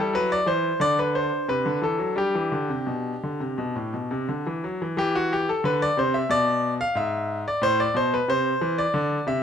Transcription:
Already playing: G3 E4
0.00 A4
0.13 F#3 B4
0.32 D5
0.46 E3 C5
0.79 D3 D4 D5
0.99 B4
1.15 C5
1.48 C3 B4
1.66 D3
1.82 E3 A4
1.99 F#3
2.16 G3 D4 G4
2.35 E3
2.52 D3
2.69 C3
2.87 B2
3.23 D3
3.40 C3
3.58 B2
3.76 A2
3.94 B2
4.11 C3
4.29 D3
4.46 E3
4.64 F#3
4.82 E3
4.97 E3 G4
5.15 F#4
5.33 G4
5.49 A4
5.64 D3 B4
5.82 D5
5.97 C3 C5
6.14 E5
6.29 B2 D5
6.81 F5
6.95 G#2 E5
7.48 D5
7.61 A2 C5
7.80 D5
7.94 B2 C5
8.14 B4
8.28 C3 C5
8.61 E3
8.78 D5
8.94 D3
9.27 C3 E5

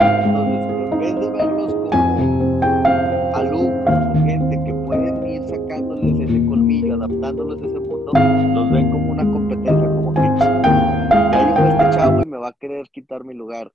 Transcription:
Already playing: G#2
0.00 F5
0.25 G#3
0.46 C4
0.69 G#4
0.92 D#4
1.17 C5
1.39 D#4 D#5
1.68 G#4
1.92 F2 G#5
2.18 C3
2.40 C4
2.62 G#4 G5
2.85 C4 F5
3.12 C5
3.36 G#4
3.60 C4
3.87 D#2 F5
4.14 D#3
4.41 C4
4.67 G#4
4.92 C4 D#5
5.22 C5
5.49 G#4
5.76 C4
6.02 D#2
6.29 A#2
6.55 A#3
6.82 A#4
7.10 G4
7.37 A#4
7.63 G4
7.90 A#4
8.13 G#1 G#4 F5
8.70 D#2
9.21 G#3
9.68 D#3 G4 D#5
10.16 G#1 C5 G#5
10.41 G#4 F5
10.64 D#2 A#4 G5
11.11 G#3 G#4 F5
11.33 C5 G#5
11.56 D#3 A#4 G5
11.79 G#4 F5
12.01 G1 G4 E5

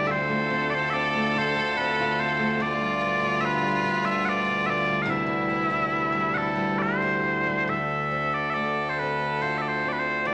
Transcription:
Already playing: D2 C3 D3 G3 C4 D4 G4
0.06 D3 F4 A4 E5
0.11 C5
0.29 A3
0.50 C4
0.70 F4 D5
0.74 C5
0.90 C4 D5 E5
1.14 A3
1.36 D3 F4 C5
1.56 A3
1.77 C4 B4
2.00 F4
2.19 C4 C5
2.39 A3
2.60 D2 B2 D3 G3 F4 D5
2.81 G3
3.01 B3
3.21 F4
3.40 B3 E5
3.45 B4
3.62 G3
3.82 D3 F4
4.03 G3 E5
4.24 B3 F#5
4.29 D5
4.45 F4
4.64 B3 E5
4.70 D5
4.86 G3
5.02 C3 D#4 F5
5.07 C3 G3 E4 E5
5.26 G3
5.49 B3
5.70 E4
5.90 B3
6.12 G3
6.34 C3 E4 A4 F#5
6.56 G3
6.79 C5 D5
7.02 E4
7.47 G3
7.67 D3 A4 E5
8.11 C4
8.34 D5
8.50 E5
8.54 A3 D5
8.89 C5
8.99 C4 B4
9.42 F4 C5
9.58 E5
9.62 D5
9.68 C5
9.83 C4
9.88 B4 D5
9.99 C5
10.25 E2 B4 D5

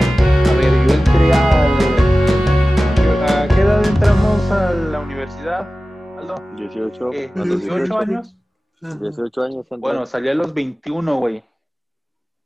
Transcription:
Already playing: B1 G#3 B3 F4
0.01 snare, clap, ride bell
0.18 C#2 C#3 A#3 C#4 F#4 A#4, kick, ride bell
0.46 A#3 C#4 F#4, snare, clap, ride bell
0.62 C#2 C#4 F#4 A#4, ride bell
0.89 C#4 F#4 A#4, snare, clap, ride bell
1.06 C#2 C#3 B3 C#4 F4 G#4 C#5, kick, ride bell
1.34 snare, clap, ride bell
1.51 F1 B3 C#4 F4 G#4 B4, kick, ride bell
1.80 snare, clap, ride bell
1.97 F#1 A#3 C#4 F4 F#4 C#5, kick, ride bell
2.28 snare, clap, ride bell
2.46 C#2 A#3 C#4 F4 F#4 C#5, ride bell
2.77 A#3 C#4 F4 F#4 D#5, snare, clap, ride bell
2.96 A#1 A#3 C#4 F4 F#4 C#5, kick, ride bell
3.29 snare, clap, ride bell
3.50 F#1 A#3 C#4 F4 F#4 C#5, kick, snare
3.85 G#1, clap, mid tom
3.96 floor tom
4.04 F#1 F#2 A#3 F4 F#4 C#5, kick, clap, open hi-hat

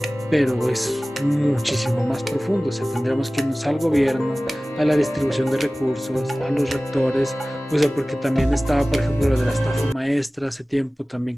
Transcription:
Already playing: A2 G3 C4 G4 B4
0.04 E4 C5, finger snap, shaker
0.19 shaker
0.32 C4 C5
0.47 shaker
0.58 E4 A4 C6, shaker
0.74 shaker
0.86 C4 G4
1.02 low woodblock, shaker
1.16 E4 C5, finger snap, shaker
1.31 shaker
1.43 C4 C5
1.58 shaker
1.69 A2 G4 C5, shaker
1.85 low woodblock, shaker
1.97 C4 B4 G5
2.14 shaker
2.25 E4 A4 C5, finger snap, shaker
2.41 shaker
2.54 C4 B4
2.81 E4 G4 C6, shaker
2.86 shaker
2.88 shaker
2.90 shaker
2.93 shaker
2.95 low woodblock, shaker
2.97 shaker
3.08 C4 E4 G4
3.25 shaker
3.37 E4 E5, finger snap, shaker
3.52 shaker
3.66 C4 C5
3.80 shaker
3.92 C3 G#3 A#3 G#4 A#4 C5, shaker
4.07 low woodblock, shaker
4.19 C4 A#4 C6
4.36 shaker
4.47 D#4 C5, finger snap, shaker
4.63 shaker
4.76 C4 C5
4.91 shaker
5.02 D#4 D5 C6, shaker
5.20 shaker
5.30 C4 G4 C5
5.46 low woodblock, shaker
5.51 shaker
5.55 D#4 C5, shaker
5.61 finger snap, shaker
5.75 shaker
5.87 C4 C5
6.02 shaker
6.14 C3 G3 E4 G4 C5, shaker
6.29 finger snap, low woodblock, shaker
6.41 C4 B4 G5
6.58 shaker
6.70 E4 C5, finger snap, shaker
6.86 shaker
6.97 C4 B4 C5
7.26 E4 C6, shaker
7.40 low woodblock, shaker
7.54 C4 C5
7.69 shaker
7.82 E4 G4, finger snap, shaker
7.97 shaker
8.09 C4 C5
8.25 shaker
8.36 A1 A2 C3 G3 A3 C5 E5, kick, open hi-hat, shaker
8.40 G6
8.53 low woodblock
8.65 C4 C6, open hi-hat, shaker
8.79 open hi-hat, shaker
8.92 A4 C5 D5, finger snap, open hi-hat, shaker
9.21 E4 C5, kick, shaker
9.35 open hi-hat, shaker
9.48 A4 C5 C6, open hi-hat, shaker
9.77 E4 G4 A4, open hi-hat, shaker

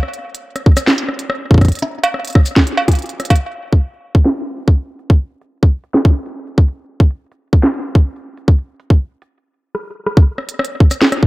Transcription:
0.03 cross-stick
0.13 closed hi-hat
0.35 closed hi-hat
0.56 cross-stick, closed hi-hat
0.66 kick
0.77 cross-stick, closed hi-hat, shaker
0.87 snare
0.98 closed hi-hat
1.09 cross-stick
1.19 closed hi-hat
1.30 cross-stick
1.51 kick
1.54 kick
1.58 kick
1.61 kick, cross-stick, closed hi-hat
1.65 kick, closed hi-hat
1.68 kick, closed hi-hat
1.72 closed hi-hat
1.75 closed hi-hat
1.79 cross-stick, closed hi-hat
1.82 closed hi-hat
2.04 closed hi-hat, cowbell
2.14 cross-stick
2.25 closed hi-hat
2.27 closed hi-hat
2.30 closed hi-hat
2.35 kick, cross-stick
2.46 closed hi-hat, shaker
2.56 kick, snare
2.67 closed hi-hat
2.77 cowbell
2.88 kick, cross-stick, closed hi-hat
2.92 closed hi-hat
2.95 closed hi-hat
2.99 closed hi-hat
3.02 closed hi-hat
3.06 closed hi-hat
3.09 closed hi-hat
3.20 cross-stick, closed hi-hat
3.25 closed hi-hat
3.30 kick, closed hi-hat, cowbell
3.36 closed hi-hat
3.73 kick
3.94 closed hi-hat
4.15 kick
4.25 snare
4.36 closed hi-hat
4.57 closed hi-hat
4.60 closed hi-hat
4.62 closed hi-hat
4.65 closed hi-hat
4.68 kick, closed hi-hat
4.70 closed hi-hat
4.73 closed hi-hat
4.75 closed hi-hat
4.78 closed hi-hat
4.99 closed hi-hat
5.10 kick
5.41 closed hi-hat
5.63 kick
5.84 closed hi-hat
5.94 snare
6.05 kick
6.26 closed hi-hat
6.47 closed hi-hat
6.58 kick
6.68 closed hi-hat
7.00 kick
7.11 closed hi-hat
7.32 closed hi-hat
7.53 kick
7.63 snare
7.74 closed hi-hat
7.95 kick
8.16 closed hi-hat
8.37 closed hi-hat
8.48 kick
8.59 closed hi-hat
8.80 closed hi-hat
8.90 kick
9.22 closed hi-hat
9.75 cross-stick
10.06 cross-stick
10.17 kick
10.38 cross-stick
10.49 closed hi-hat
10.59 cross-stick
10.65 closed hi-hat
10.80 kick
10.91 cross-stick, closed hi-hat, shaker
11.02 snare
11.12 cross-stick, closed hi-hat
11.23 kick

